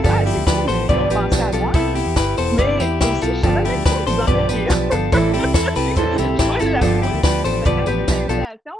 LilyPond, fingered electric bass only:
\new Staff \with { instrumentName = "Fingered electric bass" } { \clef bass \time 4/4 \key g \mixolydian \tempo 4 = 142 g,,8. d,16 d,8 a,,8 b,,8 a,,8 b,,8 b,,8 | c,8. e,16 g,,8 e,,8 g,,8 e,8 c,8 b,,8 | g,,8. d,16 d,8 a,,8 b,,8 a,,8 b,,8 g,,8 | a,,8. c,16 e,8 c,8 e,8 c,8 a,,8 g,,8 |
g,,8. d,16 d,8 a,,8 b,,8 a,,8 b,,8 b,,8 | }